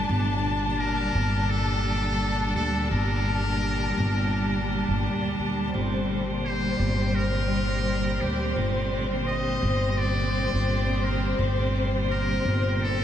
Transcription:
0.00 13.04 G3 medium
0.00 5.70 D4 medium
0.00 5.74 A5 medium
0.09 1.12 G1 loud
0.09 0.60 A#2 medium
0.09 0.60 D3 medium
0.09 0.60 G3 medium
0.09 0.60 A3 medium
0.64 2.87 A#2 medium
0.64 2.88 D3 medium
0.64 2.88 G3 medium
0.64 2.88 A#3 medium
0.79 1.51 A#4 loud
1.15 2.53 G1 loud
1.50 2.55 A4 loud
2.55 2.87 D2 medium
2.55 2.89 A4 loud
2.91 3.94 G1 medium
2.91 3.42 A#2 medium
2.91 3.42 D3 medium
2.91 3.43 G3 medium
2.91 3.43 A#3 medium
2.91 4.99 A#4 loud
3.46 5.70 A#2 medium
3.46 5.70 D3 medium
3.46 5.70 G3 medium
3.46 5.71 A#3 medium
3.97 4.84 G1 loud
4.88 5.04 G1 medium
5.03 5.35 D2 medium
5.38 5.70 D2 medium
5.74 6.77 G1 medium
5.74 6.25 A#2 medium
5.74 6.25 D3 medium
5.74 6.25 G3 medium
5.74 6.25 A3 medium
5.74 13.04 C4 medium
5.74 13.04 C5 medium
6.28 8.52 A#2 medium
6.28 8.52 D3 medium
6.28 8.53 G3 medium
6.28 8.53 A#3 medium
6.45 7.17 C5 loud
6.79 8.18 G1 medium
7.15 8.23 A#4 loud
8.21 8.52 D2 medium
8.21 8.56 G4 medium
8.56 9.59 G1 medium
8.56 9.07 A#2 medium
8.56 9.07 D3 medium
8.56 9.07 G3 medium
8.56 9.07 A3 medium
9.11 11.34 A#2 medium
9.11 11.35 D3 medium
9.11 11.35 G3 medium
9.11 11.36 A#3 medium
9.28 9.99 D#5 loud
9.62 10.49 G1 loud
9.98 11.03 D5 loud
10.53 11.36 G1 medium
11.03 11.36 A#4 medium
11.38 12.42 G1 loud
11.38 11.89 A#2 medium
11.38 11.89 D3 medium
11.38 11.89 G3 medium
11.38 11.90 A3 medium
11.94 13.04 A#2 medium
11.94 13.04 D3 medium
11.94 13.04 G3 medium
11.94 13.04 A#3 medium
12.11 12.74 A#4 loud
12.45 13.04 G1 loud
12.74 12.83 A#4 medium
12.82 13.04 A4 loud

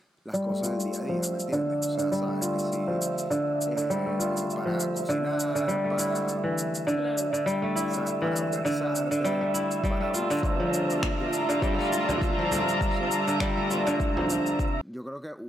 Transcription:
0.33 1.57 G3 medium
0.33 14.81 E5 medium
0.33 shaker soft
0.50 2.28 A3 medium
0.63 2.14 F4 medium
0.63 shaker medium
0.80 shaker soft
0.93 shaker soft
1.09 1.57 F3 medium
1.23 shaker medium
1.40 shaker soft
1.52 1.98 D3 medium
1.52 shaker soft
1.82 shaker medium
1.99 3.29 D3 medium
1.99 shaker soft
2.11 3.36 G3 medium
2.11 shaker soft
2.28 4.06 A3 medium
2.41 3.93 F4 medium
2.41 shaker medium
2.59 shaker soft
2.72 shaker soft
2.88 3.36 F3 medium
3.02 shaker medium
3.18 shaker soft
3.30 3.75 D3 medium
3.30 shaker soft
3.61 shaker medium
3.77 5.08 D3 medium
3.77 shaker soft
3.90 5.14 G3 medium
3.90 shaker soft
4.06 5.84 A3 medium
4.19 5.71 F4 medium
4.19 shaker medium
4.37 shaker soft
4.50 shaker soft
4.65 5.14 F3 medium
4.80 shaker medium
4.96 shaker soft
5.09 5.54 D3 medium
5.09 shaker soft
5.40 shaker medium
5.55 6.86 D3 medium
5.55 shaker soft
5.68 6.92 G3 medium
5.68 shaker soft
5.84 7.62 A3 medium
5.98 7.55 E4 medium
5.98 shaker medium
6.15 shaker soft
6.28 shaker soft
6.44 6.92 E3 medium
6.58 shaker medium
6.75 shaker soft
6.87 7.32 D3 medium
6.87 shaker soft
7.18 shaker medium
7.33 8.64 D3 medium
7.33 shaker soft
7.46 8.70 G3 medium
7.46 shaker soft
7.62 9.40 A3 medium
7.75 9.32 E4 medium
7.75 shaker medium
7.94 shaker soft
8.07 shaker soft
8.22 8.70 E3 medium
8.36 shaker medium
8.53 shaker soft
8.65 9.10 D3 medium
8.65 shaker soft
8.96 shaker medium
9.11 9.89 D3 medium
9.11 shaker soft
9.24 9.83 G3 medium
9.24 shaker soft
9.41 10.00 A3 medium
9.54 10.20 E4 medium
9.54 shaker medium
9.71 shaker soft
9.84 10.34 G3 medium
9.84 14.59 G3 medium
9.84 kick medium
9.84 shaker soft
9.95 14.81 D4 medium
10.00 11.79 A3 medium
10.14 11.65 F4 medium
10.14 14.59 F4 medium
10.14 shaker medium
10.30 11.48 D3 medium
10.30 14.81 A#5 medium
10.30 shaker soft
10.43 kick loud
10.43 shaker soft
10.60 11.52 F3 medium
10.74 shaker medium
10.90 shaker soft
11.03 finger snap medium
11.03 kick medium
11.03 shaker soft
11.33 shaker medium
11.49 12.07 D3 medium
11.49 shaker soft
11.62 12.12 G3 medium
11.62 kick medium
11.62 shaker soft
11.79 13.57 A3 medium
11.92 13.43 F4 medium
11.92 shaker medium
12.08 13.26 D3 medium
12.08 frame drum medium
12.08 shaker soft
12.22 kick medium
12.22 shaker soft
12.39 13.31 F3 medium
12.52 frame drum medium
12.52 shaker medium
12.69 shaker soft
12.81 kick medium
12.81 shaker soft
13.11 shaker medium
13.28 13.86 D3 medium
13.28 shaker soft
13.40 13.90 G3 loud
13.40 finger snap medium
13.40 kick medium
13.40 shaker soft
13.57 14.81 A3 medium
13.70 14.81 F4 medium
13.70 shaker medium
13.87 14.64 D3 loud
13.87 shaker soft
14.00 kick loud
14.00 shaker soft
14.17 14.64 F3 medium
14.17 frame drum medium
14.30 shaker medium
14.46 shaker soft
14.59 14.81 C3 medium
14.59 kick medium
14.59 shaker soft
14.78 14.81 C4 medium

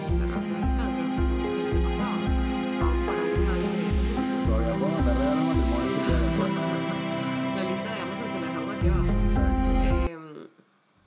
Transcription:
0.00 0.11 D#3 medium
0.00 0.09 F3 medium
0.00 0.11 G3 medium
0.00 1.37 A#3 medium
0.00 0.10 D#4 medium
0.00 1.61 F4 medium
0.00 6.19 G5 medium
0.07 4.44 F3 medium
0.07 0.35 F3 medium
0.07 kick medium
0.07 riser medium
0.07 shaker soft
0.25 10.07 C4 medium
0.35 0.62 G#3 medium
0.35 shaker medium
0.40 4.45 G#4 medium
0.49 shaker soft
0.63 0.89 C4 medium
0.63 kick medium
0.63 shaker soft
0.90 shaker medium
1.04 shaker soft
1.17 1.43 F4 medium
1.17 kick medium
1.17 shaker soft
1.44 1.71 G#4 medium
1.44 shaker medium
1.58 shaker soft
1.71 1.98 F3 medium
1.71 kick loud
1.71 shaker soft
1.99 2.15 G#3 medium
1.99 shaker medium
2.13 shaker soft
2.26 2.52 C4 medium
2.26 kick medium
2.26 shaker soft
2.54 shaker medium
2.67 shaker soft
2.81 3.07 F4 medium
2.81 kick loud
2.81 shaker soft
3.08 3.34 G#4 medium
3.08 shaker medium
3.22 shaker soft
3.35 3.62 F3 medium
3.35 kick medium
3.35 shaker soft
3.62 3.89 G#3 medium
3.62 shaker medium
3.76 shaker soft
3.90 kick loud
3.90 shaker soft
4.17 4.33 C4 medium
4.17 shaker medium
4.31 shaker soft
4.45 8.82 C3 medium
4.45 4.71 E3 medium
4.45 kick loud
4.45 shaker soft
4.64 8.81 G3 medium
4.72 4.98 G3 medium
4.72 shaker medium
4.86 shaker soft
4.90 8.82 E4 medium
4.99 5.25 C4 medium
4.99 kick loud
4.99 shaker soft
5.27 shaker medium
5.41 shaker soft
5.54 5.80 E4 medium
5.54 kick loud
5.54 shaker soft
5.81 6.07 G4 medium
5.81 shaker medium
5.95 shaker soft
6.08 6.34 E3 loud
6.08 kick loud
6.08 shaker soft
6.35 6.51 G3 medium
6.35 shaker medium
6.50 shaker soft
8.81 10.07 F1 medium
8.81 9.07 F3 medium
8.81 10.07 F3 medium
8.81 kick loud
8.81 sub drop medium
8.81 shaker soft
8.95 mid tom medium
9.09 9.35 G#3 medium
9.09 shaker medium
9.13 10.07 G5 medium
9.23 shaker soft
9.36 9.62 C4 medium
9.36 kick medium
9.36 shaker soft
9.60 10.07 G#4 medium
9.60 shaker medium
9.77 shaker soft
9.90 10.07 F4 medium
9.90 kick loud
9.90 shaker soft

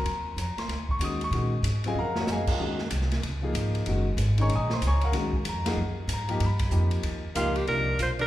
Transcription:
0.00 0.35 D#2 medium
0.00 0.24 A#5 loud
0.06 ride medium
0.36 0.55 F2 medium
0.36 hi-hat pedal medium
0.36 ride medium
0.41 0.59 A#5 medium
0.57 0.88 C6 loud
0.57 muted upright bass stroke soft
0.57 snare soft
0.57 ride medium
0.68 0.98 D2 medium
0.68 snare soft
0.68 ride medium
0.89 1.01 C#6 loud
0.89 kick medium
0.99 1.30 D#2 medium
0.99 1.18 D#3 medium
0.99 1.19 G#3 medium
0.99 1.19 C#4 medium
0.99 1.20 F#4 medium
0.99 hi-hat pedal medium
0.99 ride medium
1.04 1.22 D#6 loud
1.21 1.52 C#6 loud
1.21 ride soft
1.31 1.62 A#2 medium
1.31 1.51 D#3 medium
1.31 1.51 G#3 medium
1.31 1.51 C#4 medium
1.31 1.52 F#4 medium
1.31 ride medium
1.62 1.94 G#2 medium
1.62 hi-hat pedal medium
1.62 ride medium
1.84 1.95 C#3 medium
1.84 1.95 F#3 medium
1.84 1.96 C4 medium
1.84 1.96 F4 medium
1.84 1.98 G#4 medium
1.84 1.97 F5 medium
1.84 1.97 G#5 loud
1.84 ride soft
1.88 1.98 D#5 medium
1.95 2.26 F2 medium
1.95 2.17 F5 medium
1.95 2.17 A#5 loud
1.99 2.17 A#4 medium
1.99 2.17 F#5 medium
2.16 2.29 F#4 medium
2.16 2.29 F#5 medium
2.16 snare medium
2.20 2.30 C#5 medium
2.20 2.30 D#5 medium
2.27 2.58 F#2 medium
2.27 snare medium
2.27 hi-hat pedal medium
2.32 2.50 G#4 medium
2.32 2.50 D#5 medium
2.32 2.50 F5 medium
2.32 2.49 G#5 loud
2.47 2.61 F4 medium
2.47 2.61 C#5 medium
2.47 2.61 F5 medium
2.47 kick medium
2.47 crash medium
2.51 2.61 A#4 medium
2.58 2.90 D#2 medium
2.58 2.77 D#3 medium
2.58 2.77 G#3 medium
2.58 2.78 C#4 medium
2.58 2.78 F#4 medium
2.79 snare soft
2.91 3.22 C2 medium
2.91 hi-hat pedal medium
2.91 ride medium
3.02 snare soft
3.12 snare soft
3.12 ride medium
3.22 3.53 C#2 medium
3.22 ride medium
3.42 3.84 F3 medium
3.42 3.84 A#3 medium
3.42 3.84 D#4 medium
3.42 3.85 G#4 medium
3.54 3.85 G#1 medium
3.54 hi-hat pedal medium
3.54 ride medium
3.75 ride soft
3.86 4.16 F#1 medium
3.86 4.05 D#3 medium
3.86 4.05 G#3 medium
3.86 4.05 C#4 medium
3.86 4.05 F#4 medium
3.86 ride medium
4.17 4.48 G#1 loud
4.17 hi-hat pedal medium
4.17 ride medium
4.38 4.49 D#3 medium
4.38 4.49 G#3 medium
4.38 4.49 C#4 medium
4.38 4.49 D#4 medium
4.38 4.51 C#5 medium
4.38 4.51 A#5 medium
4.38 4.51 C#6 loud
4.38 ride medium
4.42 4.52 G#5 medium
4.49 4.80 A#1 medium
4.49 ride medium
4.55 4.72 D#5 medium
4.55 4.72 G#5 medium
4.55 4.72 A#5 medium
4.55 4.72 D#6 loud
4.70 4.83 C5 medium
4.70 4.83 C6 medium
4.70 snare medium
4.81 5.12 C#2 medium
4.81 hi-hat pedal medium
4.81 ride medium
4.87 5.04 C#5 medium
4.87 5.04 G#5 medium
4.87 5.02 A#5 medium
4.87 5.04 C#6 loud
5.01 5.11 A#4 medium
5.01 5.11 F5 medium
5.01 5.11 F#5 medium
5.01 5.10 A#5 loud
5.01 ride soft
5.12 5.44 D#2 medium
5.12 5.31 D#3 medium
5.12 5.32 G#3 medium
5.12 5.32 C#4 medium
5.12 5.32 F#4 medium
5.12 snare soft
5.12 ride medium
5.33 kick medium
5.44 5.76 F2 medium
5.44 hi-hat pedal medium
5.44 ride medium
5.49 5.67 A#5 medium
5.65 5.76 F3 medium
5.65 5.76 A#3 medium
5.65 5.76 D#4 medium
5.65 5.77 G#4 medium
5.65 6.07 F#5 medium
5.65 snare medium
5.65 ride medium
5.76 6.07 F#2 medium
6.07 6.39 G#2 medium
6.07 hi-hat pedal medium
6.07 ride medium
6.13 6.41 A#5 medium
6.28 6.39 F3 medium
6.28 6.39 A#3 medium
6.28 6.40 D#4 medium
6.28 6.40 G4 medium
6.28 ride soft
6.40 6.70 G2 medium
6.40 ride medium
6.45 6.91 B5 loud
6.59 kick medium
6.59 ride medium
6.70 7.02 F2 medium
6.70 7.19 F3 medium
6.70 7.20 A#3 medium
6.70 7.20 D#4 medium
6.70 7.20 G4 medium
6.70 hi-hat pedal medium
6.91 ride medium
7.03 7.34 D#2 medium
7.03 ride medium
7.35 7.66 C#2 medium
7.35 7.53 F3 medium
7.35 7.55 A#3 medium
7.35 7.54 A#3 medium
7.35 7.54 D#4 medium
7.35 7.58 F4 loud
7.35 7.54 G4 medium
7.35 hi-hat pedal medium
7.35 ride medium
7.55 7.67 A#3 medium
7.55 7.68 G4 loud
7.55 ride soft
7.66 7.98 C2 medium
7.66 7.85 C3 medium
7.66 7.85 F3 medium
7.66 7.85 A#3 medium
7.66 7.97 D4 medium
7.66 7.85 D#4 medium
7.66 7.86 G4 medium
7.66 7.97 A#4 loud
7.66 ride medium
7.99 8.27 B1 medium
7.99 8.09 F4 medium
7.99 8.11 C5 medium
7.99 hi-hat pedal medium
7.99 ride medium
8.19 8.27 D#3 medium
8.19 8.27 A3 soft
8.19 8.27 D4 medium
8.19 8.27 G4 medium
8.19 8.27 A#4 medium
8.19 8.27 A#4 loud
8.19 ride soft

